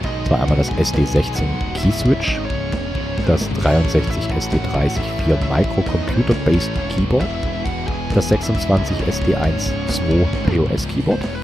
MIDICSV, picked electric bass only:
0, 0, Header, 1, 2, 480
1, 0, Start_track
1, 0, Key_signature, 4, "minor"
1, 0, Tempo, 448096
1, 42, Time_signature, 4, 2, 24, 8
1, 12237, End_track
2, 0, Start_track
2, 0, Title_t, "Picked electric bass"
2, 0, Program_c, 0, 34
2, 40, Note_on_c, 0, 35, 108
2, 250, Note_off_c, 0, 35, 0
2, 283, Note_on_c, 0, 35, 94
2, 491, Note_off_c, 0, 35, 0
2, 517, Note_on_c, 0, 35, 92
2, 728, Note_off_c, 0, 35, 0
2, 761, Note_on_c, 0, 35, 96
2, 970, Note_off_c, 0, 35, 0
2, 999, Note_on_c, 0, 35, 84
2, 1209, Note_off_c, 0, 35, 0
2, 1245, Note_on_c, 0, 35, 85
2, 1452, Note_off_c, 0, 35, 0
2, 1481, Note_on_c, 0, 35, 101
2, 1690, Note_off_c, 0, 35, 0
2, 1720, Note_on_c, 0, 27, 93
2, 1929, Note_off_c, 0, 27, 0
2, 1961, Note_on_c, 0, 25, 97
2, 2379, Note_off_c, 0, 25, 0
2, 2442, Note_on_c, 0, 32, 99
2, 2651, Note_off_c, 0, 32, 0
2, 2679, Note_on_c, 0, 25, 94
2, 2889, Note_off_c, 0, 25, 0
2, 2917, Note_on_c, 0, 28, 92
2, 3128, Note_off_c, 0, 28, 0
2, 3165, Note_on_c, 0, 25, 88
2, 3373, Note_off_c, 0, 25, 0
2, 3400, Note_on_c, 0, 32, 89
2, 3610, Note_off_c, 0, 32, 0
2, 3640, Note_on_c, 0, 32, 87
2, 3850, Note_off_c, 0, 32, 0
2, 3877, Note_on_c, 0, 33, 98
2, 4089, Note_off_c, 0, 33, 0
2, 4116, Note_on_c, 0, 33, 89
2, 4328, Note_off_c, 0, 33, 0
2, 4368, Note_on_c, 0, 33, 84
2, 4575, Note_off_c, 0, 33, 0
2, 4598, Note_on_c, 0, 33, 99
2, 4810, Note_off_c, 0, 33, 0
2, 4843, Note_on_c, 0, 33, 82
2, 5052, Note_off_c, 0, 33, 0
2, 5084, Note_on_c, 0, 33, 95
2, 5293, Note_off_c, 0, 33, 0
2, 5319, Note_on_c, 0, 33, 98
2, 5530, Note_off_c, 0, 33, 0
2, 5557, Note_on_c, 0, 42, 96
2, 5769, Note_off_c, 0, 42, 0
2, 5796, Note_on_c, 0, 33, 106
2, 6218, Note_off_c, 0, 33, 0
2, 6284, Note_on_c, 0, 40, 96
2, 6493, Note_off_c, 0, 40, 0
2, 6522, Note_on_c, 0, 33, 106
2, 6732, Note_off_c, 0, 33, 0
2, 6763, Note_on_c, 0, 37, 96
2, 6973, Note_off_c, 0, 37, 0
2, 7001, Note_on_c, 0, 33, 95
2, 7212, Note_off_c, 0, 33, 0
2, 7239, Note_on_c, 0, 28, 94
2, 7451, Note_off_c, 0, 28, 0
2, 7477, Note_on_c, 0, 27, 90
2, 7689, Note_off_c, 0, 27, 0
2, 7719, Note_on_c, 0, 28, 99
2, 7931, Note_off_c, 0, 28, 0
2, 7959, Note_on_c, 0, 28, 88
2, 8170, Note_off_c, 0, 28, 0
2, 8201, Note_on_c, 0, 28, 97
2, 8411, Note_off_c, 0, 28, 0
2, 8439, Note_on_c, 0, 28, 99
2, 8650, Note_off_c, 0, 28, 0
2, 8677, Note_on_c, 0, 28, 84
2, 8889, Note_off_c, 0, 28, 0
2, 8916, Note_on_c, 0, 28, 88
2, 9128, Note_off_c, 0, 28, 0
2, 9159, Note_on_c, 0, 28, 90
2, 9370, Note_off_c, 0, 28, 0
2, 9399, Note_on_c, 0, 37, 86
2, 9610, Note_off_c, 0, 37, 0
2, 9637, Note_on_c, 0, 25, 101
2, 10057, Note_off_c, 0, 25, 0
2, 10111, Note_on_c, 0, 32, 93
2, 10325, Note_off_c, 0, 32, 0
2, 10348, Note_on_c, 0, 25, 95
2, 10563, Note_off_c, 0, 25, 0
2, 10590, Note_on_c, 0, 28, 87
2, 10804, Note_off_c, 0, 28, 0
2, 10833, Note_on_c, 0, 25, 88
2, 11046, Note_off_c, 0, 25, 0
2, 11064, Note_on_c, 0, 32, 95
2, 11281, Note_off_c, 0, 32, 0
2, 11317, Note_on_c, 0, 25, 86
2, 11528, Note_off_c, 0, 25, 0
2, 11549, Note_on_c, 0, 25, 92
2, 12002, Note_off_c, 0, 25, 0
2, 12043, Note_on_c, 0, 28, 90
2, 12237, Note_off_c, 0, 28, 0
2, 12237, End_track
0, 0, End_of_file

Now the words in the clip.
Das war einmal das SD16 Keyswitch, das 63 SD30 4 Microcomputer-Based Keyboard, das 26 SD1 2 POS Keyboard